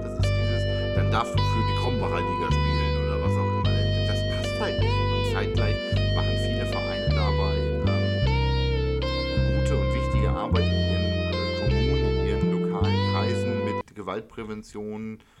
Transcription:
Already playing: fingered electric bass G1, tonewheel organ G3 B3 F4 A4, overdriven electric guitar D#5
0.19 fingered electric bass G1
0.24 overdriven electric guitar D5
0.96 fingered electric bass G1
1.34 fingered electric bass G1, overdriven electric guitar B4
2.50 fingered electric bass D2, overdriven electric guitar B4
3.25 fingered electric bass G2
3.63 fingered electric bass G1, tonewheel organ G3 A3 B3 F4, overdriven electric guitar D#5
4.44 overdriven electric guitar D5
4.78 fingered electric bass G1
4.82 overdriven electric guitar B4
5.34 overdriven electric guitar A4
5.54 fingered electric bass G1
5.58 overdriven electric guitar D5
5.92 fingered electric bass G1
5.97 overdriven electric guitar D#5
6.73 overdriven electric guitar D5
7.07 fingered electric bass D2
7.11 overdriven electric guitar B4
7.84 fingered electric bass G2, overdriven electric guitar D5
8.22 fingered electric bass C2, tonewheel organ E3 C4 D4 A#4
8.27 overdriven electric guitar A#4
8.75 overdriven electric guitar A4
9.03 overdriven electric guitar C5
9.37 fingered electric bass C2
10.13 fingered electric bass C2
10.51 fingered electric bass F2, tonewheel organ G#3 E4 F#4 A#4
10.57 overdriven electric guitar D#5
10.90 tonewheel organ G3 D#4 F4 A4
11.33 overdriven electric guitar C5
11.66 fingered electric bass C2
11.71 overdriven electric guitar A4
12.42 fingered electric bass F3
12.81 fingered electric bass G2, tonewheel organ G3 B3 F4 A4
12.85 overdriven electric guitar B4

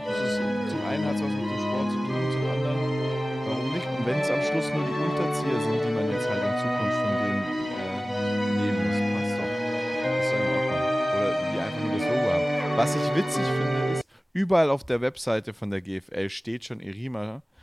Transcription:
0.05 cello section G#2, viola section G#3, clarinet B4, violin section D#5 B5
0.39 viola section B3, violin section B4 G#5
0.72 viola section G#3, clarinet D#4, violin section D#5 B5
1.06 viola section B3, violin section B4 G#5
1.40 viola section G#3, clarinet F4, violin section D#5 B5
1.74 viola section B3, violin section B4 G#5
2.07 cello section C3, viola section D#4, clarinet G4, violin section D#5 C6
2.41 viola section C4, clarinet A4, violin section C5 G5
2.76 viola section D#4, violin section D#5 C6
3.09 viola section C4, violin section C5 G5
3.43 viola section D#4, violin section D#5 C6
3.75 viola section C4, violin section C5 G5
4.08 cello section D3, viola section F#3, clarinet D5, violin section E5 A5
4.43 viola section A3, violin section D5 F#5
4.76 viola section F#3, clarinet F#4, violin section E5 A5
5.09 viola section A3, violin section D5 F#5
5.42 viola section F#3, clarinet A4, violin section E5 A5
5.75 viola section A3, violin section D5 F#5
6.09 cello section B2, viola section D#4, clarinet B4, violin section D#5 B5
6.42 viola section B3, violin section B4 F#5, clarinet D#5
6.75 viola section D#4, violin section D#5 B5
7.08 viola section B3, violin section B4 F#5
7.42 viola section D#4, violin section D#5 B5
7.75 viola section B3, violin section B4 F#5
8.08 cello section G#2, viola section B3, clarinet B4, violin section D#5 B5
8.41 violin section F#5
8.73 violin section F5 G#5
9.39 cello section A#2, viola section D#4, violin section D#5 G#5
10.03 cello section C3, clarinet C5, violin section D#5 G5
10.36 violin section G5
10.69 clarinet D#5, violin section G5
11.01 violin section D#5
11.35 cello section D#3, viola section C4
11.67 viola section B3
12.00 cello section D3, clarinet D5, violin section F#5
12.67 clarinet F#4, violin section D5
13.34 cello section C3, viola section A3, clarinet G4
13.70 viola section A3

